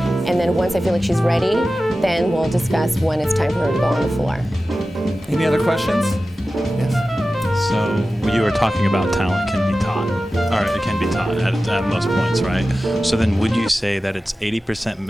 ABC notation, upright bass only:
X:1
M:4/4
L:1/8
Q:"Swing" 1/4=228
K:Gdor
V:1 name="Upright bass" clef=bass
D,,2 E,,2 F,,2 G,,2 | B,,2 F,, z A,,2 E,,2 | D,, z (3C,, B,,, G,,, B,,,2 F,,, z | G,,,2 A,,,2 B,,,2 C,,2 |
(3D,, B,,, G,,, E,,2 F,,2 ^F,, z | G,,2 A,,2 G,,2 F,,2 | D,,2 C,,2 B,,,2 A,,,2 | G,,,2 A,,,2 B,,,2 C,, z |
D,,2 G,,2 F,,2 _A,,2 | G,,2 A,,2 (3G,, F,, D,, F,,2 | D,,2 E,,2 A,,,2 B,,,2 | G,,,2 A,,,2 B,,,2 C,,2 |
D,,2 E,,2 F,,2 A,,2 |]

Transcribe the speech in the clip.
And then once I feel like she's ready, then we'll discuss when it's time for her to go on the floor. Any other questions? Yes. So you were talking about talent can be taught, or it can be taught at, at most points, right? So then, would you say that it's eighty percent?